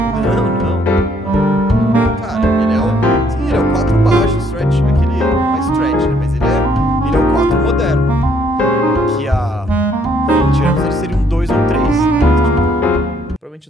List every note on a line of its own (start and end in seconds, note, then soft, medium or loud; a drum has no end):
0.00 0.23 G1 medium
0.00 0.10 A#3 loud
0.12 0.28 A3 medium
0.23 0.46 A#1 loud
0.23 0.79 G3 medium
0.23 0.85 G3 medium
0.23 0.80 C4 medium
0.23 0.79 F4 medium
0.23 0.80 A4 medium
0.48 muted upright bass stroke soft
0.60 0.95 F2 loud
0.86 0.96 G3 medium
0.86 0.96 C4 medium
0.86 0.97 F4 medium
0.86 0.97 A4 loud
0.97 1.32 G2 medium
1.22 1.72 G3 loud
1.33 1.55 D3 medium
1.33 1.89 D4 medium
1.33 1.89 G4 medium
1.33 1.89 A4 medium
1.33 1.89 A#4 medium
1.57 muted upright bass stroke soft
1.70 2.04 A#2 loud
1.70 1.93 A3 medium
1.93 2.05 A3 medium
1.93 2.05 A#3 loud
1.93 2.05 D4 medium
1.93 2.05 G4 medium
1.93 2.05 A#4 medium
2.05 2.27 G2 loud
2.30 2.80 A3 loud
2.30 muted upright bass stroke soft
2.42 2.77 F2 loud
2.42 2.97 D4 medium
2.42 2.98 G4 medium
2.42 2.98 A4 medium
2.42 2.98 C5 medium
2.78 3.13 A1 medium
2.78 3.05 A#3 loud
3.02 3.13 F3 medium
3.02 3.14 A#3 medium
3.02 3.15 C4 loud
3.02 3.14 E4 medium
3.02 3.14 G4 loud
3.14 3.49 C2 medium
3.40 3.90 D4 medium
3.51 3.86 G1 loud
3.51 4.07 G3 medium
3.51 4.07 C4 medium
3.51 4.07 F4 medium
3.51 4.07 A4 medium
3.87 4.21 A1 loud
3.87 4.10 E4 loud
4.11 4.22 D#3 medium
4.11 4.22 G#3 medium
4.11 4.22 C#4 medium
4.11 4.18 F4 loud
4.11 4.22 G4 medium
4.22 4.58 A#1 medium
4.59 4.94 C#2 loud
4.59 5.15 G3 medium
4.59 5.15 C4 soft
4.59 5.15 F4 soft
4.59 5.16 A#4 medium
4.83 4.99 G#3 medium
4.96 5.31 D#2 medium
4.96 5.34 A#3 medium
5.20 5.31 G#3 medium
5.20 5.31 C#4 medium
5.20 5.31 G4 medium
5.20 5.32 C5 medium
5.31 5.67 F2 medium
5.31 5.56 C4 loud
5.57 5.71 C#4 medium
5.67 6.03 C2 medium
5.67 5.93 D#4 loud
5.93 6.04 F3 medium
5.93 6.04 A#3 medium
5.93 6.04 D#4 medium
5.93 6.04 G#4 medium
6.05 6.40 C#2 medium
6.40 6.75 A#1 medium
6.40 6.63 F3 medium
6.40 6.67 A#3 loud
6.40 6.63 A#3 medium
6.40 6.63 D#4 medium
6.40 6.63 G4 medium
6.65 7.00 C4 loud
6.76 7.12 G1 loud
7.00 7.16 C#4 loud
7.12 7.48 A#1 loud
7.12 7.35 F3 medium
7.12 7.35 A#3 medium
7.12 7.36 D#4 medium
7.12 7.35 G4 medium
7.37 7.49 F4 loud
7.49 7.84 C2 loud
7.49 8.06 D#3 medium
7.49 8.06 G#3 medium
7.49 8.05 C#4 medium
7.49 8.06 F4 medium
7.85 8.21 C#2 loud
8.09 8.25 A#3 medium
8.21 8.44 D#2 medium
8.21 8.63 C4 medium
8.46 muted upright bass stroke soft
8.58 8.94 A#2 medium
8.58 9.14 G#3 medium
8.58 9.15 C#4 medium
8.58 8.82 C#4 loud
8.58 9.15 G4 medium
8.58 9.15 C5 medium
8.82 8.94 D#4 medium
8.95 9.30 G#2 medium
8.95 9.10 F4 medium
9.32 9.67 G2 medium
9.68 10.03 F2 medium
9.68 9.90 G#3 loud
9.92 10.07 A#3 medium
10.04 10.39 D#2 medium
10.04 10.28 C4 medium
10.28 10.39 G#3 medium
10.28 10.39 C#4 medium
10.28 10.43 D#4 loud
10.28 10.40 G4 medium
10.28 10.39 C5 medium
10.40 10.75 C#2 loud
10.40 10.63 C#4 loud
10.64 10.71 F3 loud
10.76 11.12 A#1 medium
10.76 10.98 F3 medium
10.76 10.98 A#3 medium
10.76 10.98 D#4 medium
10.76 10.98 G4 medium
11.12 11.48 G1 loud
11.48 11.84 G#1 loud
11.48 11.86 F3 medium
11.48 11.71 A#3 medium
11.48 11.86 A#3 medium
11.48 11.86 D#4 medium
11.48 11.86 G4 medium
11.73 11.88 C4 loud
11.85 12.20 A#1 loud
11.85 12.00 D4 loud
11.99 12.13 D#4 loud
12.11 12.25 D4 loud
12.20 12.56 D2 loud
12.20 12.77 G#3 medium
12.20 12.77 B3 medium
12.20 12.46 B3 loud
12.20 12.77 D4 medium
12.20 12.77 F4 medium
12.45 12.60 A#3 loud
12.57 12.93 F2 loud
12.57 12.88 B3 medium
12.82 12.93 F#3 medium
12.82 12.93 C4 medium
12.82 12.94 F4 medium
12.82 12.94 G#4 medium
12.94 13.29 D#2 medium
13.30 13.36 F#2 medium